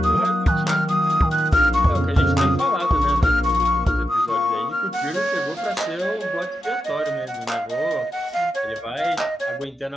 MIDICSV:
0, 0, Header, 1, 7, 480
1, 0, Start_track
1, 0, Key_signature, -5, "minor"
1, 0, Tempo, 425532
1, 1720, Time_signature, 4, 2, 24, 8
1, 10876, End_track
2, 0, Start_track
2, 0, Title_t, "Flute"
2, 0, Program_c, 0, 73
2, 43, Note_on_c, 0, 87, 93
2, 493, Note_off_c, 0, 87, 0
2, 530, Note_on_c, 0, 90, 77
2, 712, Note_off_c, 0, 90, 0
2, 761, Note_on_c, 0, 89, 98
2, 946, Note_off_c, 0, 89, 0
2, 1002, Note_on_c, 0, 87, 102
2, 1453, Note_off_c, 0, 87, 0
2, 1482, Note_on_c, 0, 90, 86
2, 1667, Note_off_c, 0, 90, 0
2, 1718, Note_on_c, 0, 89, 123
2, 1904, Note_off_c, 0, 89, 0
2, 1961, Note_on_c, 0, 85, 88
2, 2223, Note_off_c, 0, 85, 0
2, 2437, Note_on_c, 0, 89, 84
2, 2624, Note_off_c, 0, 89, 0
2, 2678, Note_on_c, 0, 87, 88
2, 2864, Note_off_c, 0, 87, 0
2, 2919, Note_on_c, 0, 85, 90
2, 3105, Note_off_c, 0, 85, 0
2, 3161, Note_on_c, 0, 85, 95
2, 3612, Note_off_c, 0, 85, 0
2, 3643, Note_on_c, 0, 89, 104
2, 3827, Note_off_c, 0, 89, 0
2, 3883, Note_on_c, 0, 85, 91
2, 4333, Note_off_c, 0, 85, 0
2, 4360, Note_on_c, 0, 89, 76
2, 4546, Note_off_c, 0, 89, 0
2, 4606, Note_on_c, 0, 87, 96
2, 4789, Note_off_c, 0, 87, 0
2, 4834, Note_on_c, 0, 85, 100
2, 5288, Note_off_c, 0, 85, 0
2, 5312, Note_on_c, 0, 89, 82
2, 5500, Note_off_c, 0, 89, 0
2, 5558, Note_on_c, 0, 78, 111
2, 5744, Note_off_c, 0, 78, 0
2, 5799, Note_on_c, 0, 73, 86
2, 6251, Note_off_c, 0, 73, 0
2, 6274, Note_on_c, 0, 77, 79
2, 6462, Note_off_c, 0, 77, 0
2, 6529, Note_on_c, 0, 75, 84
2, 6711, Note_off_c, 0, 75, 0
2, 6762, Note_on_c, 0, 73, 87
2, 6947, Note_off_c, 0, 73, 0
2, 6996, Note_on_c, 0, 73, 98
2, 7449, Note_off_c, 0, 73, 0
2, 7480, Note_on_c, 0, 78, 102
2, 7665, Note_off_c, 0, 78, 0
2, 7723, Note_on_c, 0, 75, 89
2, 8173, Note_off_c, 0, 75, 0
2, 8210, Note_on_c, 0, 78, 73
2, 8392, Note_off_c, 0, 78, 0
2, 8440, Note_on_c, 0, 77, 92
2, 8625, Note_off_c, 0, 77, 0
2, 8682, Note_on_c, 0, 75, 99
2, 9132, Note_off_c, 0, 75, 0
2, 9161, Note_on_c, 0, 78, 84
2, 9346, Note_off_c, 0, 78, 0
2, 9397, Note_on_c, 0, 77, 118
2, 9583, Note_off_c, 0, 77, 0
2, 9639, Note_on_c, 0, 73, 88
2, 9902, Note_off_c, 0, 73, 0
2, 10118, Note_on_c, 0, 77, 82
2, 10304, Note_off_c, 0, 77, 0
2, 10358, Note_on_c, 0, 75, 89
2, 10544, Note_off_c, 0, 75, 0
2, 10599, Note_on_c, 0, 73, 89
2, 10785, Note_off_c, 0, 73, 0
2, 10841, Note_on_c, 0, 73, 89
2, 10876, Note_off_c, 0, 73, 0
2, 10876, End_track
3, 0, Start_track
3, 0, Title_t, "Harp"
3, 0, Program_c, 1, 46
3, 0, Note_on_c, 1, 54, 106
3, 0, Note_on_c, 1, 61, 74
3, 122, Note_off_c, 1, 54, 0
3, 135, Note_on_c, 1, 54, 83
3, 149, Note_on_c, 1, 58, 76
3, 164, Note_on_c, 1, 63, 67
3, 179, Note_on_c, 1, 65, 89
3, 971, Note_off_c, 1, 54, 0
3, 984, Note_on_c, 1, 54, 78
3, 994, Note_off_c, 1, 58, 0
3, 999, Note_on_c, 1, 58, 66
3, 1009, Note_off_c, 1, 63, 0
3, 1013, Note_on_c, 1, 63, 75
3, 1023, Note_off_c, 1, 65, 0
3, 1028, Note_on_c, 1, 65, 93
3, 1697, Note_off_c, 1, 58, 0
3, 1702, Note_on_c, 1, 58, 100
3, 1716, Note_on_c, 1, 60, 91
3, 1726, Note_off_c, 1, 61, 0
3, 1731, Note_on_c, 1, 61, 93
3, 1740, Note_off_c, 1, 65, 0
3, 1745, Note_on_c, 1, 65, 111
3, 1777, Note_off_c, 1, 54, 0
3, 2001, Note_off_c, 1, 58, 0
3, 2008, Note_off_c, 1, 60, 0
3, 2015, Note_off_c, 1, 61, 0
3, 2022, Note_off_c, 1, 65, 0
3, 2057, Note_on_c, 1, 58, 77
3, 2071, Note_on_c, 1, 60, 72
3, 2086, Note_on_c, 1, 61, 76
3, 2100, Note_on_c, 1, 65, 86
3, 2358, Note_off_c, 1, 58, 0
3, 2366, Note_off_c, 1, 60, 0
3, 2373, Note_off_c, 1, 61, 0
3, 2380, Note_off_c, 1, 65, 0
3, 2416, Note_on_c, 1, 58, 65
3, 2430, Note_on_c, 1, 60, 64
3, 2444, Note_on_c, 1, 61, 72
3, 2458, Note_on_c, 1, 65, 74
3, 2814, Note_off_c, 1, 58, 0
3, 2821, Note_off_c, 1, 60, 0
3, 2829, Note_off_c, 1, 61, 0
3, 2836, Note_off_c, 1, 65, 0
3, 2896, Note_on_c, 1, 58, 80
3, 2910, Note_on_c, 1, 60, 71
3, 2925, Note_on_c, 1, 61, 68
3, 2939, Note_on_c, 1, 65, 84
3, 3610, Note_off_c, 1, 58, 0
3, 3614, Note_on_c, 1, 58, 100
3, 3624, Note_off_c, 1, 60, 0
3, 3629, Note_on_c, 1, 60, 90
3, 3639, Note_off_c, 1, 61, 0
3, 3643, Note_on_c, 1, 61, 95
3, 3653, Note_off_c, 1, 65, 0
3, 3658, Note_on_c, 1, 65, 105
3, 3917, Note_off_c, 1, 58, 0
3, 3924, Note_off_c, 1, 60, 0
3, 3932, Note_off_c, 1, 61, 0
3, 3939, Note_off_c, 1, 65, 0
3, 3970, Note_on_c, 1, 58, 73
3, 3984, Note_on_c, 1, 60, 73
3, 3999, Note_on_c, 1, 61, 75
3, 4013, Note_on_c, 1, 65, 84
3, 4063, Note_off_c, 1, 63, 0
3, 4814, Note_off_c, 1, 58, 0
3, 4818, Note_on_c, 1, 58, 78
3, 4828, Note_off_c, 1, 60, 0
3, 4832, Note_on_c, 1, 60, 71
3, 4842, Note_off_c, 1, 61, 0
3, 4847, Note_on_c, 1, 61, 76
3, 4857, Note_off_c, 1, 65, 0
3, 4861, Note_on_c, 1, 65, 88
3, 7707, Note_off_c, 1, 65, 0
3, 8116, Note_off_c, 1, 61, 0
3, 8216, Note_off_c, 1, 60, 0
3, 8445, Note_off_c, 1, 58, 0
3, 10876, End_track
4, 0, Start_track
4, 0, Title_t, "Analog polysynth"
4, 0, Program_c, 2, 90
4, 2200, Note_on_c, 2, 34, 84
4, 2200, Note_on_c, 2, 41, 90
4, 2201, Note_on_c, 2, 49, 99
4, 2302, Note_off_c, 2, 34, 0
4, 2302, Note_off_c, 2, 41, 0
4, 2302, Note_off_c, 2, 49, 0
4, 2440, Note_on_c, 2, 34, 103
4, 2440, Note_on_c, 2, 41, 94
4, 2440, Note_on_c, 2, 49, 116
4, 2896, Note_off_c, 2, 34, 0
4, 2896, Note_off_c, 2, 41, 0
4, 2896, Note_off_c, 2, 49, 0
4, 10876, End_track
5, 0, Start_track
5, 0, Title_t, "808-style bass"
5, 0, Program_c, 3, 38
5, 0, Note_on_c, 3, 39, 112
5, 160, Note_on_c, 3, 54, 99
5, 177, Note_off_c, 3, 39, 0
5, 274, Note_off_c, 3, 54, 0
5, 520, Note_on_c, 3, 51, 110
5, 1327, Note_off_c, 3, 51, 0
5, 1360, Note_on_c, 3, 51, 98
5, 1706, Note_off_c, 3, 51, 0
5, 1720, Note_on_c, 3, 34, 115
5, 2066, Note_off_c, 3, 34, 0
5, 2080, Note_on_c, 3, 41, 101
5, 2426, Note_off_c, 3, 41, 0
5, 2441, Note_on_c, 3, 41, 106
5, 2901, Note_off_c, 3, 41, 0
5, 3280, Note_on_c, 3, 34, 105
5, 3625, Note_off_c, 3, 34, 0
5, 3640, Note_on_c, 3, 34, 112
5, 4331, Note_off_c, 3, 34, 0
5, 4360, Note_on_c, 3, 34, 107
5, 4591, Note_off_c, 3, 34, 0
5, 10876, End_track
6, 0, Start_track
6, 0, Title_t, "Downlifter"
6, 0, Program_c, 4, 103
6, 5560, Note_on_c, 4, 60, 85
6, 9400, Note_off_c, 4, 60, 0
6, 10876, End_track
7, 0, Start_track
7, 0, Title_t, "Drums"
7, 40, Note_on_c, 9, 42, 78
7, 153, Note_off_c, 9, 42, 0
7, 280, Note_on_c, 9, 42, 86
7, 393, Note_off_c, 9, 42, 0
7, 520, Note_on_c, 9, 36, 101
7, 520, Note_on_c, 9, 42, 81
7, 633, Note_off_c, 9, 36, 0
7, 633, Note_off_c, 9, 42, 0
7, 760, Note_on_c, 9, 39, 117
7, 760, Note_on_c, 9, 42, 80
7, 873, Note_off_c, 9, 39, 0
7, 873, Note_off_c, 9, 42, 0
7, 1000, Note_on_c, 9, 42, 96
7, 1113, Note_off_c, 9, 42, 0
7, 1241, Note_on_c, 9, 42, 75
7, 1353, Note_off_c, 9, 42, 0
7, 1360, Note_on_c, 9, 36, 92
7, 1473, Note_off_c, 9, 36, 0
7, 1480, Note_on_c, 9, 42, 83
7, 1560, Note_off_c, 9, 42, 0
7, 1560, Note_on_c, 9, 42, 65
7, 1640, Note_off_c, 9, 42, 0
7, 1640, Note_on_c, 9, 42, 48
7, 1720, Note_off_c, 9, 42, 0
7, 1720, Note_on_c, 9, 36, 113
7, 1720, Note_on_c, 9, 42, 81
7, 1833, Note_off_c, 9, 36, 0
7, 1833, Note_off_c, 9, 42, 0
7, 1960, Note_on_c, 9, 42, 77
7, 2073, Note_off_c, 9, 42, 0
7, 2080, Note_on_c, 9, 36, 94
7, 2193, Note_off_c, 9, 36, 0
7, 2201, Note_on_c, 9, 42, 87
7, 2313, Note_off_c, 9, 42, 0
7, 2441, Note_on_c, 9, 36, 102
7, 2441, Note_on_c, 9, 42, 81
7, 2553, Note_off_c, 9, 36, 0
7, 2553, Note_off_c, 9, 42, 0
7, 2680, Note_on_c, 9, 39, 116
7, 2680, Note_on_c, 9, 42, 82
7, 2792, Note_off_c, 9, 39, 0
7, 2793, Note_off_c, 9, 42, 0
7, 2920, Note_on_c, 9, 42, 100
7, 3033, Note_off_c, 9, 42, 0
7, 3160, Note_on_c, 9, 42, 78
7, 3273, Note_off_c, 9, 42, 0
7, 3280, Note_on_c, 9, 36, 94
7, 3392, Note_off_c, 9, 36, 0
7, 3400, Note_on_c, 9, 42, 79
7, 3480, Note_off_c, 9, 42, 0
7, 3480, Note_on_c, 9, 42, 64
7, 3560, Note_off_c, 9, 42, 0
7, 3560, Note_on_c, 9, 42, 48
7, 3640, Note_off_c, 9, 42, 0
7, 3640, Note_on_c, 9, 36, 110
7, 3640, Note_on_c, 9, 42, 79
7, 3753, Note_off_c, 9, 36, 0
7, 3753, Note_off_c, 9, 42, 0
7, 3880, Note_on_c, 9, 42, 50
7, 3940, Note_off_c, 9, 42, 0
7, 3940, Note_on_c, 9, 42, 60
7, 4000, Note_off_c, 9, 42, 0
7, 4000, Note_on_c, 9, 42, 75
7, 4060, Note_off_c, 9, 42, 0
7, 4060, Note_on_c, 9, 42, 84
7, 4120, Note_off_c, 9, 42, 0
7, 4120, Note_on_c, 9, 42, 86
7, 4233, Note_off_c, 9, 42, 0
7, 4360, Note_on_c, 9, 36, 100
7, 4360, Note_on_c, 9, 42, 81
7, 4473, Note_off_c, 9, 36, 0
7, 4473, Note_off_c, 9, 42, 0
7, 5560, Note_on_c, 9, 42, 78
7, 5672, Note_off_c, 9, 42, 0
7, 5800, Note_on_c, 9, 42, 85
7, 5912, Note_off_c, 9, 42, 0
7, 6040, Note_on_c, 9, 42, 82
7, 6152, Note_off_c, 9, 42, 0
7, 6280, Note_on_c, 9, 42, 64
7, 6360, Note_off_c, 9, 42, 0
7, 6360, Note_on_c, 9, 42, 64
7, 6440, Note_off_c, 9, 42, 0
7, 6440, Note_on_c, 9, 42, 61
7, 6519, Note_on_c, 9, 39, 114
7, 6520, Note_off_c, 9, 42, 0
7, 6520, Note_on_c, 9, 42, 82
7, 6632, Note_off_c, 9, 39, 0
7, 6633, Note_off_c, 9, 42, 0
7, 6760, Note_on_c, 9, 42, 87
7, 6873, Note_off_c, 9, 42, 0
7, 7000, Note_on_c, 9, 42, 76
7, 7113, Note_off_c, 9, 42, 0
7, 7240, Note_on_c, 9, 42, 80
7, 7353, Note_off_c, 9, 42, 0
7, 7480, Note_on_c, 9, 42, 77
7, 7593, Note_off_c, 9, 42, 0
7, 7720, Note_on_c, 9, 42, 81
7, 7833, Note_off_c, 9, 42, 0
7, 7960, Note_on_c, 9, 42, 86
7, 8073, Note_off_c, 9, 42, 0
7, 8200, Note_on_c, 9, 42, 60
7, 8280, Note_off_c, 9, 42, 0
7, 8280, Note_on_c, 9, 42, 62
7, 8360, Note_off_c, 9, 42, 0
7, 8360, Note_on_c, 9, 42, 62
7, 8439, Note_on_c, 9, 39, 116
7, 8440, Note_off_c, 9, 42, 0
7, 8440, Note_on_c, 9, 42, 76
7, 8552, Note_off_c, 9, 39, 0
7, 8553, Note_off_c, 9, 42, 0
7, 8680, Note_on_c, 9, 42, 90
7, 8793, Note_off_c, 9, 42, 0
7, 8920, Note_on_c, 9, 42, 75
7, 9033, Note_off_c, 9, 42, 0
7, 9160, Note_on_c, 9, 46, 81
7, 9273, Note_off_c, 9, 46, 0
7, 9400, Note_on_c, 9, 42, 77
7, 9513, Note_off_c, 9, 42, 0
7, 9640, Note_on_c, 9, 42, 84
7, 9753, Note_off_c, 9, 42, 0
7, 9880, Note_on_c, 9, 42, 84
7, 9993, Note_off_c, 9, 42, 0
7, 10120, Note_on_c, 9, 42, 63
7, 10200, Note_off_c, 9, 42, 0
7, 10200, Note_on_c, 9, 42, 62
7, 10280, Note_off_c, 9, 42, 0
7, 10280, Note_on_c, 9, 42, 60
7, 10360, Note_off_c, 9, 42, 0
7, 10360, Note_on_c, 9, 39, 115
7, 10360, Note_on_c, 9, 42, 80
7, 10472, Note_off_c, 9, 39, 0
7, 10473, Note_off_c, 9, 42, 0
7, 10600, Note_on_c, 9, 42, 87
7, 10713, Note_off_c, 9, 42, 0
7, 10840, Note_on_c, 9, 42, 76
7, 10876, Note_off_c, 9, 42, 0
7, 10876, End_track
0, 0, End_of_file